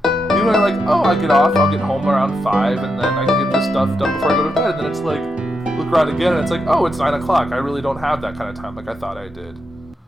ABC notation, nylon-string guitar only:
X:1
M:6/8
L:1/8
Q:3/8=76
K:Em
V:1 name="Nylon-string guitar"
E,, [G,B,E] [G,B,E] B,, [G,B,E] [G,B,E] | G,, [G,B,D] [G,B,D] D, [G,B,DB] [G,B,De] | C, [G,CE] [G,CE] G,, [G,CE] [G,CE] | E, [B,EG] [B,EG] B,, [B,EGg] [B,EG] |
[E,,B,,G,EBe]6- | [E,,B,,G,EBe]6 |]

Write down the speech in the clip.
you know like oh I get off, I'll get home around five, and then I can get this stuff done before I go to bed, and then it's like look around again, and it's like oh it's nine o'clock. I really don't have that kind of time like I thought I did.